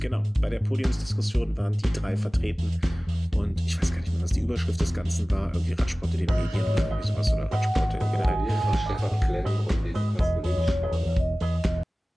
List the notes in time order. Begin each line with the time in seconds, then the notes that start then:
0.11 G#2
0.25 closed hi-hat
0.35 G#1, kick, closed hi-hat
0.61 G#2
0.75 closed hi-hat
0.84 G#1, kick, snare, clap, closed hi-hat
1.10 G#2
1.23 closed hi-hat
1.35 G#1, kick, closed hi-hat
1.60 G#2
1.73 closed hi-hat
1.84 G#1, kick, snare, clap, closed hi-hat
2.08 G#2
2.22 closed hi-hat
2.34 E1, kick, closed hi-hat
2.58 E2, open hi-hat
2.72 closed hi-hat
2.83 E1, kick, snare, clap, closed hi-hat
3.07 E2, open hi-hat
3.23 closed hi-hat
3.32 E1, kick, closed hi-hat
3.56 E2, open hi-hat
3.72 closed hi-hat
3.82 E1, kick, snare, clap, closed hi-hat
4.06 E2, open hi-hat
4.20 closed hi-hat
4.30 E1, kick, closed hi-hat
4.56 E2, open hi-hat
4.70 closed hi-hat
4.79 E1, kick, snare, clap, closed hi-hat
5.04 E2, open hi-hat
5.19 closed hi-hat
5.30 E1, kick, closed hi-hat
5.54 E2, open hi-hat
5.68 closed hi-hat
5.79 E1, kick, snare, clap, closed hi-hat
6.03 E2, open hi-hat
6.17 closed hi-hat
6.28 G#1 F#4 B4 D#5, kick, crash
6.32 D#5
6.53 G#2 F#4 B4 C#5 D#5, open hi-hat
6.66 G#2 F#4 B4 D#5
6.77 G#1 D#5, muted clean electric guitar stroke, kick, snare, clap, closed hi-hat
6.91 F#4 B4 D#5
7.02 G#2, muted clean electric guitar stroke, open hi-hat
7.15 G#2, muted clean electric guitar stroke
7.27 G#1 D#5, kick, closed hi-hat
7.40 muted clean electric guitar stroke
7.51 G#2 F#4 B4 D#5 F#5, open hi-hat
7.65 muted clean electric guitar stroke
7.76 G#1, muted clean electric guitar stroke, kick, snare, clap, closed hi-hat
7.90 muted clean electric guitar stroke
8.00 G#2 F#4 B4 D#5, open hi-hat
8.13 F#4 B4 D#5
8.23 G#1 F#4 B4 D#5 G#5, kick, closed hi-hat
8.48 G#2 F#4 B4 D#5 G#5, open hi-hat
8.61 G#2 F#4 B4 D#5
8.72 G#1, muted clean electric guitar stroke, kick, snare, clap
8.86 F#4 B4 D#5
8.96 G#2 F#5, muted clean electric guitar stroke, open hi-hat
9.09 G#2, muted clean electric guitar stroke
9.22 G#1, kick, closed hi-hat
9.34 muted clean electric guitar stroke
9.45 G#2 F#4 B4 D#5, open hi-hat
9.58 muted clean electric guitar stroke
9.69 G#1, muted clean electric guitar stroke, kick, snare, clap, closed hi-hat
9.83 muted clean electric guitar stroke
9.94 G#2 F#4 B4 D#5, open hi-hat
10.09 muted clean electric guitar stroke
10.19 E1 G#4 B4 D#5, kick, closed hi-hat
10.43 E2 G#4 B4 C#5 D#5, open hi-hat
10.57 E2 G#4 B4 D#5
10.67 E1, muted clean electric guitar stroke, kick, snare, clap, closed hi-hat
10.83 G#4 B4 D#5
10.92 E2, muted clean electric guitar stroke, open hi-hat
11.06 E2, muted clean electric guitar stroke
11.16 E1 D#5, kick, closed hi-hat
11.31 muted clean electric guitar stroke
11.40 E2 G#4 B4 D#5, open hi-hat
11.55 muted clean electric guitar stroke
11.64 E1 D#5, muted clean electric guitar stroke, kick, snare, clap, closed hi-hat
11.78 muted clean electric guitar stroke